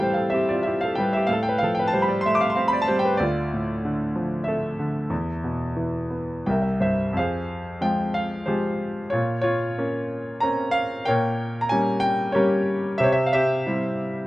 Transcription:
0.00 1.24 A2 soft
0.00 0.92 E3 soft
0.00 0.97 G3 soft
0.00 0.17 A4 soft
0.00 1.00 B4 soft
0.00 0.03 C5 soft
0.00 0.16 C5 medium
0.00 0.14 F5 medium
0.00 0.95 G5 medium
0.00 1.30 A5 medium
0.14 0.31 A4 soft
0.14 0.31 F5 soft
0.30 1.25 C4 soft
0.30 0.45 E5 medium
0.34 0.48 G4 soft
0.49 0.64 F4 soft
0.49 0.65 D5 medium
0.63 1.26 E4 soft
0.63 0.80 E5 medium
0.67 0.80 G4 soft
0.81 0.95 F5 medium
0.85 0.97 A4 medium
0.95 1.28 G3 soft
0.95 1.10 G5 medium
1.00 1.13 B4 medium
1.13 1.29 G4 medium
1.13 1.29 E5 medium
1.27 3.14 A2 medium
1.27 1.43 F5 medium
1.33 1.45 A4 medium
1.43 1.59 G5 medium
1.49 1.61 B4 medium
1.58 2.83 F3 soft
1.58 1.74 F5 medium
1.64 1.76 A4 medium
1.75 1.91 G5 medium
1.79 1.92 B4 medium
1.88 2.04 A5 medium
1.93 2.87 G3 soft
1.93 2.07 C5 medium
2.02 2.21 B5 medium
2.08 2.22 D5 soft
2.21 2.38 C6 medium
2.26 3.17 A3 soft
2.26 2.39 E5 medium
2.35 2.53 D6 medium
2.41 2.54 F5 medium
2.50 2.68 C6 medium
2.55 3.17 C4 medium
2.55 2.69 F5 medium
2.68 2.84 B5 medium
2.73 2.86 D5 medium
2.82 3.00 A5 medium
2.88 3.18 G3 soft
2.88 3.02 C5 medium
2.99 3.17 G5 medium
3.05 3.19 B4 medium
3.17 5.08 D2 medium
3.17 4.50 D5 medium
3.22 4.45 F4 medium
3.53 4.77 A2 soft
3.84 4.78 D3 soft
4.16 5.09 F3 soft
4.44 5.10 A3 soft
4.44 6.48 E5 medium
4.48 6.79 A4 soft
4.79 5.10 D3 soft
5.10 6.42 E2 medium
5.44 6.44 B2 soft
5.76 6.44 E3 soft
6.10 6.45 B3 soft
6.46 7.14 C2 medium
6.46 7.14 A#4 soft
6.46 6.60 E5 soft
6.46 6.63 G5 medium
6.62 6.79 E5 soft
6.80 7.15 G2 soft
6.80 7.13 C5 soft
6.80 7.17 E5 medium
7.13 9.08 F2 soft
7.13 7.86 F5 medium
7.19 8.13 G#4 soft
7.19 8.13 C5 soft
7.81 8.34 F3 soft
7.81 8.34 G#3 soft
7.81 8.35 F4 soft
7.81 8.16 G5 medium
8.14 8.49 F5 medium
8.46 8.99 F3 soft
8.46 9.00 G#3 soft
8.46 9.00 F4 soft
8.46 9.09 G4 soft
8.46 9.09 G#4 soft
8.46 9.08 C5 medium
9.10 11.04 A#2 soft
9.10 9.42 F4 soft
9.10 9.40 C#5 medium
9.41 10.38 F4 medium
9.41 10.44 C#5 medium
9.78 10.30 A#3 soft
9.78 10.30 C#4 soft
10.40 10.94 A#3 soft
10.40 10.94 C4 soft
10.40 10.95 C#4 soft
10.40 10.75 A#5 medium
10.71 11.03 F5 medium
11.05 12.97 A#2 medium
11.05 11.99 A#4 medium
11.05 11.99 C#5 medium
11.05 11.65 G5 medium
11.61 11.69 A#5 medium
11.69 12.22 G3 soft
11.69 12.23 A#3 soft
11.69 12.23 C#4 medium
11.69 12.03 G#5 medium
12.00 12.35 G5 medium
12.32 12.87 G3 soft
12.32 12.88 A#3 soft
12.32 12.96 G4 medium
12.32 12.96 A#4 medium
12.32 13.01 C#5 medium
12.37 12.88 C#4 medium
12.98 14.26 C3 medium
12.98 13.33 G4 medium
12.98 13.33 C5 medium
12.98 13.06 E5 medium
13.04 13.12 C#5 medium
13.12 13.31 E5 medium
13.26 13.33 F5 medium
13.33 14.26 G4 medium
13.33 14.26 C5 medium
13.33 14.26 E5 medium
13.67 14.21 G3 soft
13.67 14.22 C4 soft
13.67 14.22 E4 soft

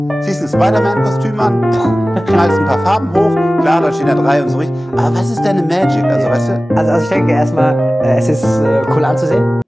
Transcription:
0.00 0.50 D3 medium
0.10 0.37 D5 medium
0.53 0.80 A2 medium
0.53 0.74 C5 medium
0.75 0.96 A#4 medium
0.96 1.23 C3 medium
0.96 1.23 A4 medium
1.40 1.67 A#2 medium
1.40 1.61 G4 medium
1.63 1.83 F4 medium
1.84 2.11 A2 medium
1.84 2.05 E4 medium
2.07 2.27 A4 medium
2.28 3.12 G2 medium
2.28 2.48 G4 medium
2.49 2.70 A#4 medium
2.71 2.98 A4 medium
3.15 4.01 E3 medium
3.15 3.36 G4 medium
3.36 3.58 F4 medium
3.58 3.80 E4 medium
3.80 4.02 G4 medium
4.03 4.30 D3 medium
4.03 4.89 F4 medium
4.47 4.75 C3 medium
4.93 5.20 A#2 medium
4.93 5.78 G4 medium
5.37 5.64 D3 medium
5.37 5.64 G5 medium
5.82 6.09 C3 medium
5.82 6.09 D4 medium
5.82 6.03 F5 medium
6.04 6.25 D#5 medium
6.26 6.54 A#2 medium
6.26 6.54 F4 medium
6.26 6.54 D5 medium
6.70 6.97 A2 medium
6.70 6.97 D#4 medium
6.70 6.91 C5 medium
6.94 7.14 A#4 medium
7.15 7.42 A#2 medium
7.15 7.42 D4 medium
7.15 7.36 A4 medium
7.36 7.57 D5 medium
7.58 7.85 C3 medium
7.58 8.41 C4 medium
7.58 7.78 C5 medium
7.79 8.00 D#5 medium
8.00 8.28 A#2 medium
8.00 8.27 D5 medium
8.43 8.70 A2 medium
8.43 8.86 A4 medium
8.43 8.64 C5 medium
8.65 8.86 A#4 medium
8.87 9.14 C3 medium
8.87 9.08 A4 medium
9.09 9.30 C5 medium
9.30 9.57 A#2 medium
9.30 9.57 G4 medium
9.30 9.62 A#4 medium

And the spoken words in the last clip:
ziehst ein Spider-Man-Kostüm an, knallst ein paar Farben hoch, klar, dann steht da drei und so richtig. Aber was ist deine Magic? Also, weißt du, Also, also ich denke erstmal, äh, es ist äh, cool anzusehen.